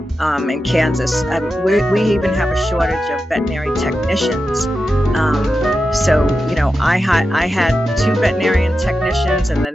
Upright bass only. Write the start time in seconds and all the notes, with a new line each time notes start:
0.09 D#2
0.65 B1
1.22 G#1
1.49 D#2
1.77 B1
2.16 D#2
2.25 F#2
2.35 B1
2.80 D2
2.90 E2
3.36 muted upright bass stroke
3.46 C#2
3.75 D#2
3.85 C#2
3.93 A1
4.03 E2
4.31 C#2
4.59 G#1
4.88 F#1
5.16 G#1
5.45 A1
5.72 C#2
5.83 B1
5.92 G#1
6.01 F#1
6.28 B1
6.56 C#2
6.83 A#2
7.12 G#2
7.40 G2
7.68 A#2
7.97 G#2
8.25 F#2
8.54 D#2
8.82 A#1
9.10 C#2
9.39 A1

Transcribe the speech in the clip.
um, in Kansas. Um, we, we even have a shortage of veterinary technicians. Um, so you know, I had I had two veterinarian technicians, and then